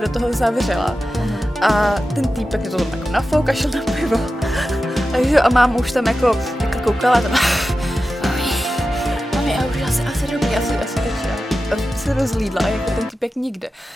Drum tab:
CC |----------------|----------------|----------------|----------------|
HH |xxxxxxxxxxxxxxxx|x-xxxxoxxxxxxxox|x-xxxxoxxxxxxxox|x-xxxxoxxxxxxxox|
SD |----o-------oo--|----o-------o---|----o-------o---|----o-------o---|
T1 |------------o---|----------------|----------------|----------------|
T2 |---------------o|----------------|----------------|----------------|
BD |o-----o-o-o-----|o------oo-o-----|o-----o-o-o-----|o------oo-o-----|

CC |----------------|x---------------|
HH |x-xxxxoxxxxxxxox|x-xxxxoxxxxxx-ox|
SD |----o-------o---|----o-------o---|
T1 |----------------|----------------|
T2 |----------------|----------------|
BD |o-----o-o-o-----|o------oo-o-----|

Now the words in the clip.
do toho zavřela. Uh-huh. A ten týpek mě to tam jako nafouk a šel na pivo. A, že, a máma už tam jako takhle koukala a tam, mami, mami, a už asi, asi dobrý, asi, asi točí. A, a se rozlídla a jako ten týpek nikde.